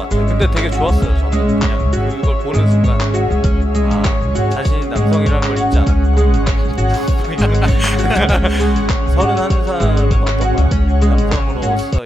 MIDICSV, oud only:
0, 0, Header, 1, 2, 480
1, 0, Start_track
1, 0, Key_signature, 4, "minor"
1, 0, Tempo, 606061
1, 807, Time_signature, 4, 2, 24, 8
1, 9493, End_track
2, 0, Start_track
2, 0, Title_t, "Oud"
2, 0, Program_c, 0, 24
2, 88, Note_on_c, 0, 56, 73
2, 317, Note_off_c, 0, 56, 0
2, 329, Note_on_c, 0, 73, 79
2, 557, Note_off_c, 0, 73, 0
2, 572, Note_on_c, 0, 66, 70
2, 695, Note_off_c, 0, 66, 0
2, 808, Note_on_c, 0, 61, 79
2, 934, Note_off_c, 0, 61, 0
2, 1047, Note_on_c, 0, 56, 74
2, 1276, Note_off_c, 0, 56, 0
2, 1290, Note_on_c, 0, 73, 78
2, 1518, Note_off_c, 0, 73, 0
2, 1528, Note_on_c, 0, 66, 75
2, 1653, Note_off_c, 0, 66, 0
2, 1769, Note_on_c, 0, 73, 69
2, 1894, Note_off_c, 0, 73, 0
2, 2008, Note_on_c, 0, 56, 67
2, 2237, Note_off_c, 0, 56, 0
2, 2249, Note_on_c, 0, 73, 78
2, 2477, Note_off_c, 0, 73, 0
2, 2486, Note_on_c, 0, 66, 67
2, 2612, Note_off_c, 0, 66, 0
2, 2726, Note_on_c, 0, 61, 80
2, 2852, Note_off_c, 0, 61, 0
2, 2967, Note_on_c, 0, 56, 72
2, 3196, Note_off_c, 0, 56, 0
2, 3206, Note_on_c, 0, 73, 80
2, 3436, Note_off_c, 0, 73, 0
2, 3447, Note_on_c, 0, 66, 74
2, 3573, Note_off_c, 0, 66, 0
2, 3683, Note_on_c, 0, 73, 74
2, 3811, Note_off_c, 0, 73, 0
2, 3924, Note_on_c, 0, 56, 70
2, 4155, Note_off_c, 0, 56, 0
2, 4167, Note_on_c, 0, 73, 81
2, 4396, Note_off_c, 0, 73, 0
2, 4404, Note_on_c, 0, 66, 69
2, 4531, Note_off_c, 0, 66, 0
2, 4645, Note_on_c, 0, 61, 75
2, 4772, Note_off_c, 0, 61, 0
2, 4884, Note_on_c, 0, 56, 69
2, 5115, Note_off_c, 0, 56, 0
2, 5127, Note_on_c, 0, 73, 78
2, 5356, Note_off_c, 0, 73, 0
2, 5368, Note_on_c, 0, 66, 72
2, 5493, Note_off_c, 0, 66, 0
2, 5607, Note_on_c, 0, 73, 79
2, 5733, Note_off_c, 0, 73, 0
2, 5843, Note_on_c, 0, 56, 71
2, 6074, Note_off_c, 0, 56, 0
2, 6086, Note_on_c, 0, 73, 84
2, 6316, Note_off_c, 0, 73, 0
2, 6327, Note_on_c, 0, 66, 76
2, 6453, Note_off_c, 0, 66, 0
2, 6569, Note_on_c, 0, 61, 81
2, 6694, Note_off_c, 0, 61, 0
2, 6808, Note_on_c, 0, 56, 76
2, 7037, Note_off_c, 0, 56, 0
2, 7045, Note_on_c, 0, 73, 78
2, 7275, Note_off_c, 0, 73, 0
2, 7284, Note_on_c, 0, 66, 77
2, 7411, Note_off_c, 0, 66, 0
2, 7525, Note_on_c, 0, 73, 76
2, 7652, Note_off_c, 0, 73, 0
2, 7761, Note_on_c, 0, 56, 76
2, 7993, Note_off_c, 0, 56, 0
2, 8005, Note_on_c, 0, 73, 79
2, 8235, Note_off_c, 0, 73, 0
2, 8247, Note_on_c, 0, 66, 69
2, 8373, Note_off_c, 0, 66, 0
2, 8484, Note_on_c, 0, 61, 82
2, 8611, Note_off_c, 0, 61, 0
2, 8727, Note_on_c, 0, 56, 74
2, 8956, Note_off_c, 0, 56, 0
2, 8967, Note_on_c, 0, 73, 79
2, 9196, Note_off_c, 0, 73, 0
2, 9208, Note_on_c, 0, 66, 74
2, 9334, Note_off_c, 0, 66, 0
2, 9447, Note_on_c, 0, 73, 71
2, 9493, Note_off_c, 0, 73, 0
2, 9493, End_track
0, 0, End_of_file